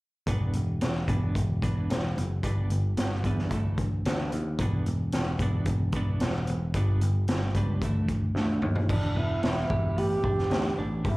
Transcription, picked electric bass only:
0.27 E1
0.55 E1
0.82 E1
1.08 E1
1.35 E1
1.90 E1
2.17 F#1
2.43 G1
2.70 G1
2.97 G1
3.24 E2
3.51 D2
4.07 D2
4.33 D#2
4.59 E1
4.86 E1
5.15 E1
5.39 E1
5.66 E1
6.22 E1
6.48 E1
6.74 G1
7.02 G1
7.29 G1
7.55 C#2
7.82 D2
8.35 D2
8.63 D#2
8.89 E1
9.15 E1
9.44 E1
9.70 E1
9.97 A1
10.24 E1
10.50 D2
10.79 A1
11.04 G1

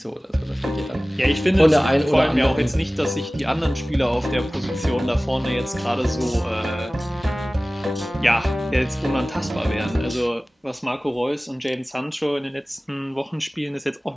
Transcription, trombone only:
5.14 G3
6.04 D#3
6.35 F3
6.88 E3
6.95 F3
7.24 G#3
7.55 G3
7.86 G3
8.00 F3
8.44 G3
8.73 D#3
9.35 D#3
9.65 F3
9.81 G3
9.95 G3

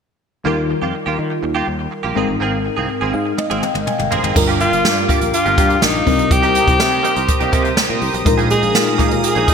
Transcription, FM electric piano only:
0.44 D#3 G3 D#4 F4 A#4
2.15 G#2 G#3 C4 D#4 A#4
3.14 F5
3.38 D#5
3.63 G5
3.87 G#5
4.11 C6
4.34 G2 G3 D4 F4 A#4
6.05 C3 G3 C4 D#4 A#4
8.25 A#2 G#3 D#4 F4 A#4

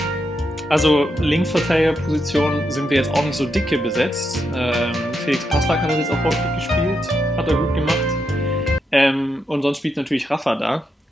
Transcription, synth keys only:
0.00 A#4
0.78 C5
1.56 A#4
2.35 D5
3.56 C5
3.95 A#4
4.72 D5
5.51 G5
5.89 F5
6.69 D#5
7.09 D5
7.87 C5
8.66 C5

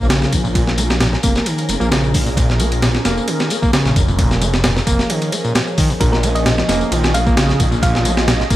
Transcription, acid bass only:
0.09 C#3
0.32 D#3
0.44 A#2
0.55 A#2
0.78 A#3
1.00 A#2
1.12 A#2
1.23 A#3
1.46 D#3
1.69 A#3
1.80 A#3
1.91 C#3
2.14 D#3
2.26 A#2
2.36 A#2
2.60 A#3
2.82 A#2
2.95 A#2
3.05 A#3
3.28 D#3
3.50 A#3
3.62 A#3
3.73 C#3
3.96 D#3
4.08 A#2
4.18 A#2
4.41 A#3
4.64 A#2
4.76 A#2
4.87 A#3
5.10 D#3
5.32 A#3
5.45 A#2
5.78 D#3
5.90 A#2
6.00 A#2
6.23 A#3
6.45 A#2
6.58 A#2
6.68 A#3
6.92 D#3
7.14 A#3
7.26 A#3
7.37 C#3
7.60 D#3
7.72 A#2
7.83 A#2
8.05 A#3
8.27 A#2
8.40 A#2
8.50 A#3

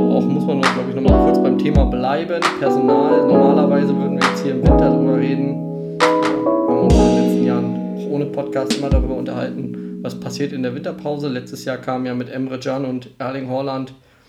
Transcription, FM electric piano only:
Already playing: F#3 A#3 B3 D#4 G#4
1.05 G3 B3
1.09 D4 E4
1.13 F#4
2.66 B3 G4
2.88 C#4 A4
3.10 D4 B4
3.31 F#3 A3 C#4 E4
3.35 G#4
4.63 E3 B3
4.67 C#4 D#4
4.71 G#4
6.01 D#4 B4 B5
6.46 E4 C#5
6.68 B3 G#4
6.82 F#3
6.86 A#3
6.91 B3
6.95 D#4
6.99 G#4

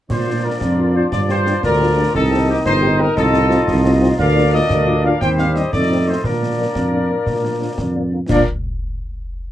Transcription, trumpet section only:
0.10 C5
0.44 A#4
0.95 C5
1.12 D5
1.30 C5
1.64 A#4
2.15 A4
2.49 G4
2.66 C5
3.00 A#4
3.16 A4
4.18 F5
4.53 D#5
5.05 F5
5.21 G5
5.38 F5
5.54 D#5
5.72 D5
6.07 C5
6.24 A#4
8.29 A#4

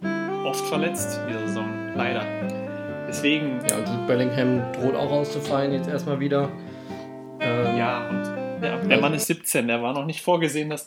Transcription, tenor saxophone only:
0.04 E4
0.28 G4
0.74 F4
0.98 D4
1.30 E4
1.95 F4
2.19 D#4
2.43 C4
2.67 D4
3.63 D#4
3.85 F4
4.10 D4
4.58 C4
4.82 A#3
5.07 A3
5.53 C4
7.40 D#4
7.65 F4
7.89 D4
8.36 C4
8.61 A#3
8.84 A3

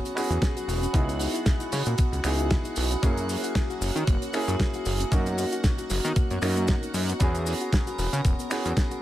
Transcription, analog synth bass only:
0.30 E2
0.68 E1
0.94 C#2
1.72 C#3
1.86 A#2
2.12 C#2
2.24 C#2
2.77 B1
3.03 F#2
3.81 F#1
3.96 D#3
4.07 F#1
4.48 F#2
4.86 F#1
5.12 F#2
5.90 F#1
6.05 D#3
6.31 F#2
6.42 F#2
6.94 F#2
7.20 E2
7.98 E1
8.13 C#3
8.25 E1
8.65 E2

